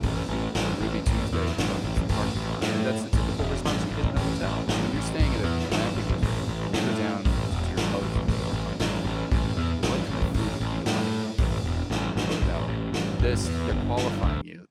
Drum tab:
HH |o---o---o---o---|o---o---o---o---|o---o---o---o---|o---o---o---o---|
SD |----o------oo---|----o-------o---|----o------oo---|----o-------o---|
BD |o-------o------o|o-------o------o|o-------o------o|o-------o------o|

HH |o---o---o---o---|o---o---o-------|o---o---o---o---|
SD |----o-------o---|----o-------o-oo|----o-------o---|
BD |o-------o------o|o-------o-------|o-----o---o---o-|